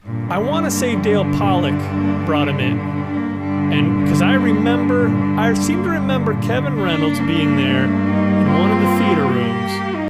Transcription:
<<
  \new Staff \with { instrumentName = "Cello" } { \time 4/4 \key g \minor \tempo 4 = 71 d'1 | d'2.~ d'8. r16 | d'4. ees'8 f'4 g'8. ees'16 | }
  \new Staff \with { instrumentName = "Cello" } { \time 4/4 \key g \minor d1 | d2.~ d8. r16 | bes4 a8 g8 c'4 bes4 | }
  \new Staff \with { instrumentName = "Cello" } { \clef bass \time 4/4 \key g \minor bes,16 d16 g16 bes16 g16 d16 bes,16 d16 g16 bes16 g16 d16 bes,16 d16 g16 bes16 | g16 d16 bes,16 d16 g16 bes16 g16 d16 bes,16 d16 g16 bes16 g16 d16 bes,16 d16 | d'8 bes2.~ bes8 | }
  \new Staff \with { instrumentName = "Cello" } { \clef bass \time 4/4 \key g \minor g,1 | g,2.~ g,8. r16 | g,1 | }
>>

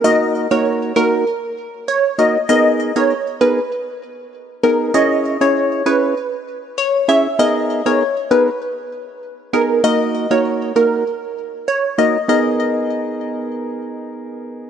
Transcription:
<<
  \new Staff \with { instrumentName = "Synth pluck" } { \time 4/4 \key gis \minor \tempo 4 = 98 dis''16 r8 cis''16 r8 ais'16 r4 r16 cis''16 r16 dis''16 r16 | dis''16 r8 cis''16 r8 b'16 r4. r16 ais'16 r16 | dis''16 r8 cis''16 r8 b'16 r4 r16 cis''16 r16 e''16 r16 | dis''16 r8 cis''16 r8 b'16 r4. r16 ais'16 r16 |
dis''16 r8 cis''16 r8 ais'16 r4 r16 cis''16 r16 dis''16 r16 | dis''2. r4 | }
  \new Staff \with { instrumentName = "Synth stab" } { \time 4/4 \key gis \minor <ais dis' fis' ais'>8. <ais dis' fis' ais'>8. <ais dis' fis' ais'>8 r4. <ais dis' fis' ais'>16 r16 | <b dis' gis' ais'>8. <b dis' gis' ais'>16 r8 <b dis' gis' ais'>16 r4. r16 <b dis' gis' ais'>8 | <cis' e' gis' cis''>8. <cis' e' gis' cis''>8. <cis' e' gis' cis''>8 r4. <cis' e' gis' cis''>16 r16 | <b dis' gis' ais'>8. <b dis' gis' ais'>16 r8 <b dis' gis' ais'>16 r4. r16 <b dis' gis' ais'>8 |
<ais dis' fis' ais'>8. <ais dis' fis' ais'>8. <ais dis' fis' ais'>8 r4. <ais dis' fis' ais'>16 r16 | <b dis' gis' ais'>1 | }
>>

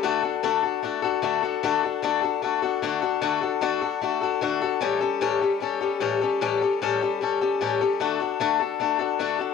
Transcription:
\new Staff \with { instrumentName = "Steel-string acoustic guitar" } { \time 4/4 \key d \major \tempo 4 = 151 <d a d' fis' a'>8 <d' fis' a'>8 <d a d' fis' a'>8 <d' fis' a'>8 <a d' fis' a'>8 <d' fis' a'>8 <d a d' fis' a'>8 <d' fis' a'>8 | <d a d' fis' a'>8 <d' fis' a'>8 <d a d' fis' a'>8 <d' fis' a'>8 <a d' fis' a'>8 <d' fis' a'>8 <d a d' fis' a'>8 <d' fis' a'>8 | <d a d' fis' a'>8 <d' fis' a'>8 <d a d' fis' a'>8 <d' fis' a'>8 <a d' fis' a'>8 <d' fis' a'>8 <d a d' fis' a'>8 <d' fis' a'>8 | <a, e g cis' g' a'>8 <g cis' g' a'>8 <a, e g cis' g' a'>8 <g cis' g' a'>8 <g cis' g' a'>8 <g cis' g' a'>8 <a, e g cis' g' a'>8 <g cis' g' a'>8 |
<a, e g cis' g' a'>8 <g cis' g' a'>8 <a, e g cis' g' a'>8 <g cis' g' a'>8 <g cis' g' a'>8 <g cis' g' a'>8 <a, e g cis' g' a'>8 <g cis' g' a'>8 | <d a d' fis' a'>8 <d' fis' a'>8 <d a d' fis' a'>8 <d' fis' a'>8 <a d' fis' a'>8 <d' fis' a'>8 <d a d' fis' a'>8 <d' fis' a'>8 | }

